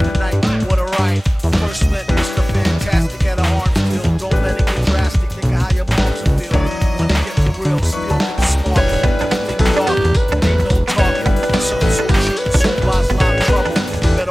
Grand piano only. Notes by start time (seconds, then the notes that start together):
Already playing: G3 D4 E4 B4
2.08 G3 D4 E4 B4
4.30 A3 D4 G4 B4
5.97 A3 D4 G4 B4
6.52 F#3 D4 E4 C#5
7.92 F#3 D4 E4 B4 C#6
8.10 A5
8.20 F#5
8.38 G5
8.75 G3 D4 E4 B4
9.03 G3 D4 E4 B4
9.59 F#3 D4 E4 B4
9.65 G3
10.97 G3 D4 E4 B4
11.25 G3 D4 E4 B4
11.81 G3 D4 E4 B4
13.20 A3 D4 G4 B4
13.47 A3 D4 G4 B4
14.03 A3 D4 G4 B4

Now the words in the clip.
in the night. What a right. I first met Mr. Fantastic at an arms deal. Don't let it get drastic. Think of how your moms will feel when it get for real. Still get the sparking. Everything darkened. It ain't no talking. For something so cheap, and so buys a lot of trouble. They better